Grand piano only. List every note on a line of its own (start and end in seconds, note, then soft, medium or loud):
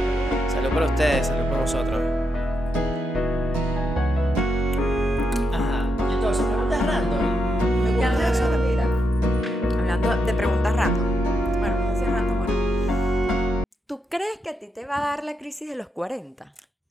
0.00 0.72 F#3 medium
0.00 0.31 C#4 medium
0.00 0.71 F4 medium
0.00 0.31 F#4 medium
0.00 0.72 G#4 medium
0.00 0.32 A#4 medium
0.00 1.14 C#5 medium
0.00 0.29 F5 medium
0.31 0.69 C#4 medium
0.31 0.70 F#4 medium
0.31 0.70 A#4 medium
0.31 0.70 F5 medium
0.71 1.10 F#3 medium
0.71 1.10 C#4 medium
0.71 1.10 F4 medium
0.71 1.10 G#4 medium
1.12 2.30 E3 soft
1.12 1.50 B3 medium
1.12 1.51 E4 medium
1.12 1.51 G#4 medium
1.12 1.51 D#5 medium
1.53 1.91 B3 medium
1.53 1.91 E4 medium
1.53 1.92 G#4 medium
1.53 1.91 D#5 soft
1.93 2.32 B3 medium
1.93 2.32 E4 medium
1.93 2.32 B4 medium
1.93 2.32 D#5 medium
2.34 2.72 B3 medium
2.34 2.73 E4 medium
2.34 2.73 B4 medium
2.34 2.73 D#5 medium
2.75 3.13 B3 medium
2.75 3.13 D#4 medium
2.75 3.13 E4 medium
2.75 3.13 G#4 medium
3.15 3.53 B3 medium
3.15 3.53 D#4 medium
3.15 3.53 E4 medium
3.15 3.54 F#4 medium
3.15 3.53 D#5 medium
3.54 3.75 E5 medium
3.54 3.74 A#5 medium
3.76 3.95 D#5 soft
3.76 3.95 G#5 medium
3.96 4.16 C#5 soft
3.96 4.15 F#5 medium
3.96 4.34 G#5 medium
4.16 4.55 B4 soft
4.16 4.55 E5 medium
4.37 4.75 A#3 medium
4.37 4.75 C#4 medium
4.37 4.75 F#4 medium
4.37 4.75 F5 medium
4.77 5.16 A#3 medium
4.77 5.16 C#4 medium
4.77 5.16 F4 medium
4.77 5.16 G#4 medium
5.18 5.56 A#3 medium
5.18 5.57 C#4 medium
5.18 5.57 F4 medium
5.18 5.57 G#4 medium
5.58 5.97 A#3 medium
5.58 5.97 C#4 soft
5.58 5.97 F4 soft
5.58 5.97 G#4 medium
5.99 6.37 A#3 medium
5.99 6.37 C#4 medium
5.99 6.38 G#4 medium
5.99 6.37 F5 medium
6.38 6.77 A#3 medium
6.38 6.78 C#4 medium
6.38 6.78 G#4 medium
6.38 6.78 F5 medium
6.80 7.19 F#3 medium
6.80 7.18 A#3 medium
6.80 7.18 C#4 medium
6.80 7.19 F4 medium
7.20 7.59 F#3 medium
7.20 7.59 A#3 medium
7.20 7.59 C#4 medium
7.20 7.59 F4 medium
7.60 8.78 B2 soft
7.60 7.99 A#3 medium
7.60 7.99 B3 medium
7.60 7.99 D#4 medium
7.60 7.99 F#4 medium
8.01 8.40 A#3 medium
8.01 8.40 B3 soft
8.01 8.40 D#4 soft
8.01 8.40 F4 medium
8.41 8.80 A#3 medium
8.41 8.80 B3 medium
8.41 8.80 D#4 soft
8.41 8.81 F4 medium
8.81 9.20 A#3 medium
8.81 9.20 B3 soft
8.81 9.21 D#4 medium
8.81 9.21 F#4 medium
9.22 9.61 A#3 medium
9.22 9.61 B3 medium
9.22 9.61 D#4 medium
9.22 9.62 F#4 medium
9.62 10.01 A#3 medium
9.62 10.01 B3 medium
9.62 10.02 D#4 medium
9.62 10.02 F#4 medium
10.03 10.42 A#3 medium
10.03 10.42 B3 medium
10.03 10.42 D#4 medium
10.03 10.42 F#4 medium
10.43 10.83 A#3 medium
10.43 10.83 B3 medium
10.43 10.83 D#4 medium
10.43 10.83 F#4 medium
10.84 11.23 F#3 medium
10.84 11.23 A#3 medium
10.84 11.24 C#4 medium
10.84 11.24 F4 medium
11.25 11.64 F#3 medium
11.25 11.64 A#3 medium
11.25 11.64 C#4 soft
11.25 11.64 D#4 medium
11.66 12.05 F#3 medium
11.66 12.05 A#3 soft
11.66 12.05 C#4 soft
11.66 12.05 F4 medium
12.06 12.45 F#3 medium
12.06 12.45 A#3 medium
12.06 12.45 C#4 medium
12.06 12.45 F4 medium
12.47 12.86 F#3 medium
12.47 12.86 A#3 soft
12.47 12.86 C#4 medium
12.47 12.86 F4 medium
12.88 13.26 F#3 medium
12.88 13.27 A#3 medium
12.88 13.27 C#4 medium
12.88 13.27 F5 medium
13.28 13.64 F#3 medium
13.28 13.64 A#3 medium
13.28 13.64 C#4 medium
13.28 13.64 F5 medium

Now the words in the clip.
Salud. Salud por ustedes, salud por vosotros. Ajá, entonces, preguntas random. Me gusta una eso. de preguntita. Hablando de preguntas random. Bueno, no sé si es random o no. ¿Tú crees que a ti te va a dar la crisis de los 40?